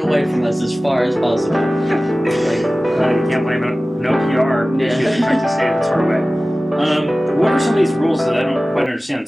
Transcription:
X:1
M:4/4
L:1/16
Q:"Swing 16ths" 1/4=81
K:Em
V:1 name="Reed electric piano"
z4 z [FB] [EA] [DG]2 z [DG] [EA] [FB]2 [Ad] [FB]- | [FB] z8 z3 [ea] [dg] [Be] [Ad]- | [Ad] z3 [Ad]2 [FB] [DG]2 z3 [Be]2 [Ad] [FB] |]
V:2 name="Reed electric piano"
[E,G,B,DF]4 z4 [E,A,B,DG]4 z4 | [E,A,B,DG]4 z2 [E,A,CDG]6 z4 | [E,G,B,DF]4 z4 [E,A,B,^CDG]4 z4 |]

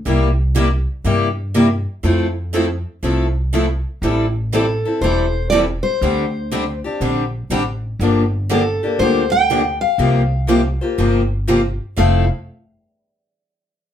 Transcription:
X:1
M:4/4
L:1/8
Q:"Swing" 1/4=121
K:F
V:1 name="Steel-string acoustic guitar"
z8 | z8 | z2 A2 c2 d c- | c3 z4 z |
z2 A2 c g2 f- | f6 z2 | f z6 z |]
V:2 name="Steel-string acoustic guitar"
[C,G,B,EG] z [C,G,B,EG] z [C,G,B,EG] z [C,G,B,EG] z | [F,A,CEA] z [F,A,CEA] z [F,A,CEA] z [F,A,CEA] z | [E,G,CEA] z [E,G,CEA] [CEA] [E,G,CEA] z [E,G,CEA] z | [D,G,CDG] z [D,G,CDG] [CDG] [D,G,CDG] z [D,G,CDG] z |
[D,F,B,DG] z [D,F,B,DG] [B,DG] [D,F,B,DG] z [D,F,B,DG] z | [C,F,B,FGc] z [C,F,B,FGc] [B,FGc] [C,F,B,FGc] z [C,F,B,FGc] z | [F,A,CEA] z6 z |]
V:3 name="Steel-string acoustic guitar"
[C,G,B,EG] z [C,G,B,EG] z [C,G,B,EG] z [C,G,B,EG] z | [F,CEA] z [F,CEA] z [F,CEA] z [F,CEA] z | [E,G,CEA] z [E,G,CEA] z [E,G,CEA] z [E,G,CEA] z | [D,G,CDG] z [D,G,CDG] z [D,G,CDG] z [D,G,CDG] z |
[D,F,B,DG] z [D,F,B,DG] z [D,F,B,DG] z [D,F,B,DG] z | [C,F,B,FG] z [C,F,B,FG] z [C,F,B,FG] z [C,F,B,FG] z | [F,CEA] z6 z |]
V:4 name="Upright bass" clef=bass
C,,4 G,,4 | F,,4 C,,4 | A,,,4 E,,,4 | D,,4 B,,,2 A,,,2 |
G,,,4 D,,4 | C,,4 G,,,4 | F,,, z6 z |]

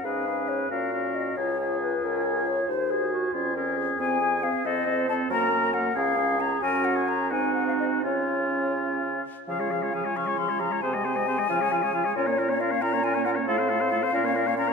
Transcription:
X:1
M:6/8
L:1/16
Q:3/8=91
K:C#mix
V:1 name="Flute"
e4 c2 e4 d2 | c4 B2 A4 c2 | ^B4 z8 | [K:Db] a4 f2 e4 =a2 |
b4 g2 f4 b2 | a2 g2 b2 a2 g f e2 | d6 z6 | f4 a2 d'2 c'2 b2 |
a12 | d4 f2 b2 a2 g2 | f8- f2 b2 |]
V:2 name="Oboe"
B2 B4 A2 A4 | G2 G6 G4 | z2 G4 G2 G4 | [K:Db] A2 A2 A2 =A2 A2 A2 |
B2 B2 B2 A2 A2 A2 | B3 A3 G6 | F8- F2 z2 | f d f d f d f d f d f d |
c e c e c e f d f d f d | B d B d B d B d B d B d | =A c A c A c B d B d B d |]
V:3 name="Clarinet"
G6 F6 | G6 c6 | ^B2 G2 F2 E2 A2 G2- | [K:Db] ^G6 c6 |
B4 z2 A6 | G6 E6 | F8- F z3 | A F A F A F A F A F A F |
A c A c A c F A F A F A | F D F D F D F D F D F D | F =A F A F A F D F D F D |]
V:4 name="French horn"
C2 C4 C2 C4 | E2 E6 E4 | z2 F4 C2 C4 | [K:Db] C2 C2 C2 C2 C2 C2 |
B,2 B,2 B,2 D2 D2 D2 | D6 C6 | D8- D2 z2 | F, A, F, A, F, A, F, A, F, A, F, A, |
C A, C A, C A, F, A, F, A, F, A, | D B, D B, D B, D B, D B, D B, | =A, C A, C A, C D B, D B, D B, |]
V:5 name="Bassoon" clef=bass
G,,6 A,,6 | C,,6 C,,6 | D,,6 E,,6 | [K:Db] F,,6 F,,6 |
G,,6 D,,6 | G,,6 A,,6 | D,8- D,2 z2 | D,6 D,6 |
C,6 D,6 | B,,6 B,,6 | =A,,6 B,,6 |]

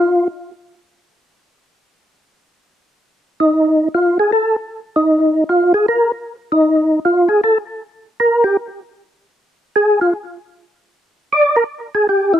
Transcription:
X:1
M:4/4
L:1/8
Q:"Swing" 1/4=155
K:Eblyd
V:1 name="Tonewheel organ"
F z6 z | z8 | z E3 F _A =A z | z E3 F _A B z |
z E3 F _A =A z | z2 B G z4 | z2 _A F z4 | z2 d B z _A G =E |]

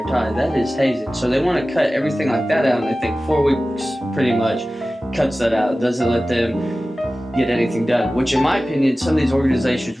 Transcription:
X:1
M:4/4
L:1/8
Q:"Swing" 1/4=121
K:Fm
V:1 name="Grand piano"
b a g e4 z | e f2 g2 b2 g- | g f2 _f4 z | f4 e f2 z |
^f =a2 z4 z |]
V:2 name="Grand piano"
[E,,G,]2 [CDEFG] z B,,,2 [CDEFG] z | A,,2 [A,B,CG] z E,,2 [A,B,CG] z | G,,2 [G,B,F] z C,,2 [B,C=E] z | F,,2 [F,G,A,B,E] z C,,2 [F,G,A,B,E] z |
=B,,,2 [=A,=B,=D] z =E,,2 [^F,^G,D=E] z |]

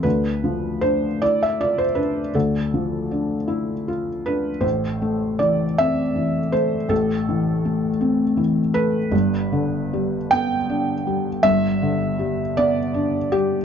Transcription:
X:1
M:6/8
L:1/16
Q:3/8=53
K:Ddor
V:1 name="Felt piano"
B4 c2 d e d c B2 | A8 z2 B2 | c4 d2 e4 c2 | A8 z2 B2- |
B6 g6 | e6 d4 G2 |]
V:2 name="Felt piano" clef=bass
[D,,D,]2 F,2 D2 E2 F2 D2 | [D,,D,]2 F,2 D2 E2 F2 D2 | [A,,,A,,]2 A,2 E,2 C2 E,2 A,2 | [A,,,A,,]2 E,2 A,2 C2 E,2 A,2 |
[G,,,G,,]2 D,2 G,2 B,2 D2 G,2 | [G,,,G,,]2 D,2 G,2 B,2 D2 G,2 |]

